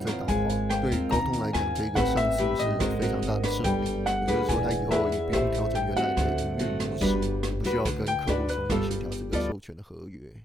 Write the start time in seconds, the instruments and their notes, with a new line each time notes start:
Already playing: upright bass E2, nylon-string guitar A2, vibraphone B4 C#5 F#5
0.07 nylon-string guitar C4 F4 A#4, cross-stick, closed hi-hat
0.26 upright bass G#1, nylon-string guitar G#3, vibraphone A#4 C5, grand piano G#5, kick, closed hi-hat
0.30 vibraphone D#5 F5
0.50 closed hi-hat
0.70 grand piano G5, cross-stick, closed hi-hat
0.91 upright bass D#2, nylon-string guitar C4 F4 A#4, closed hi-hat
1.11 upright bass D#2, nylon-string guitar D#3, grand piano A#5, kick, closed hi-hat
1.33 closed hi-hat
1.53 upright bass D#2, nylon-string guitar C4 F4 A#4, grand piano G#5, cross-stick, closed hi-hat
1.75 closed hi-hat
1.94 upright bass A1, nylon-string guitar A3 C4 G4 B4, vibraphone B4 E5, grand piano F#5, kick, cross-stick, closed hi-hat
2.00 vibraphone G5
2.17 grand piano E5, closed hi-hat
2.38 nylon-string guitar C4 G4 B4, closed hi-hat
2.59 upright bass A1, grand piano D#5, closed hi-hat
2.77 upright bass G#1, nylon-string guitar G#3 C4 F#4, vibraphone A#4 C5, kick, cross-stick, closed hi-hat
2.81 nylon-string guitar A#4, vibraphone D#5
3.02 nylon-string guitar C4 F#4 A#4, closed hi-hat
3.22 upright bass G#1, closed hi-hat
3.43 nylon-string guitar D4 B4, cross-stick, closed hi-hat
3.62 upright bass G1, nylon-string guitar G3, vibraphone A4 B4, grand piano G5, kick, closed hi-hat
3.66 vibraphone D5
3.86 closed hi-hat
4.06 grand piano F#5, cross-stick, closed hi-hat
4.27 upright bass D2, nylon-string guitar D4 G#4 B4, closed hi-hat
4.46 upright bass E1, nylon-string guitar E3, vibraphone G#4 B4 D5, grand piano G#5, kick, closed hi-hat
4.52 vibraphone F#5
4.71 closed hi-hat
4.91 upright bass E2, nylon-string guitar D4 G#4 B4, grand piano E5, cross-stick, closed hi-hat
5.12 closed hi-hat
5.30 upright bass A1, nylon-string guitar A3 E4 G4 C5, vibraphone G4 C5, grand piano E5, kick, cross-stick, closed hi-hat
5.54 closed hi-hat
5.75 grand piano G5, closed hi-hat
5.96 upright bass E2, nylon-string guitar A3 C4 F#4, grand piano F#5, closed hi-hat
6.14 upright bass D2, nylon-string guitar D3, vibraphone F#4 A4, kick, cross-stick, closed hi-hat
6.18 vibraphone C5 E5
6.38 closed hi-hat
6.59 upright bass A1, nylon-string guitar A3 C4 F#4, closed hi-hat
6.80 cross-stick, closed hi-hat
7.01 upright bass G1, nylon-string guitar G3 D4 F#4 B4, kick, closed hi-hat
7.22 closed hi-hat
7.43 cross-stick, closed hi-hat
7.64 upright bass D2, nylon-string guitar D4 F#4 B4, closed hi-hat
7.85 upright bass D2, nylon-string guitar D3, kick, closed hi-hat
8.06 grand piano G5, closed hi-hat
8.27 upright bass D2, nylon-string guitar D4 F#4 B4, grand piano D5, cross-stick, closed hi-hat
8.49 grand piano B4, closed hi-hat
8.70 upright bass G1, nylon-string guitar G3 B3 F4 A4, grand piano A4, kick, cross-stick, closed hi-hat
8.91 closed hi-hat
9.12 closed hi-hat
9.32 upright bass D2, nylon-string guitar B3 F4 A4, grand piano D5, closed hi-hat